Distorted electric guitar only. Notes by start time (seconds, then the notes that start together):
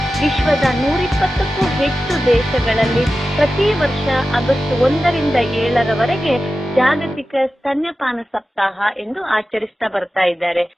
Already playing: G2 D3 G3 B3 D4
0.15 D3 G3 B3 D4
0.38 G3 B3 D4
0.63 G2 D3 G3 B3 D4
0.88 G3 B3 D4
1.11 G2 D3 G3 B3 D4
1.36 G3 B3 D4
1.62 D3 G3 B3 D4
1.85 G2 D3 G3 B3 D4
2.10 D3 G3 B3 D4
2.34 G3 B3 D4
2.58 G2 D3 G3 B3 D4
2.83 G3 B3 D4
3.07 G2 D3 G3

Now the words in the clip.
ವಿಶ್ವದ ನೂರಿಪ್ಪತ್ತಕ್ಕೂ ಹೆಚ್ಚು ದೇಶಗಳಲ್ಲಿ ಪ್ರತಿ ವರ್ಷ ಆಗಸ್ಟ್ ಒಂದರಿಂದ ಏಳರವರೆಗೆ ಜಾಗತಿಕ ಸ್ತನ್ಯಪಾನ ಸಪ್ತಾಹ ಎಂದು ಆಚರಿಸ್ತಾ ಬರ್ತಾ ಇದ್ದಾರೆ.